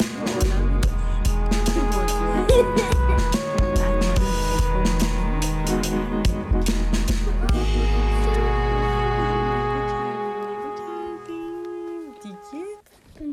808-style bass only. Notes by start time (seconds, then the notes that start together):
0.41 F#1
0.84 E1
1.25 E1
2.92 B1
3.17 E1
3.75 E1
4.58 E1
6.50 E1
7.08 E1
7.49 G#1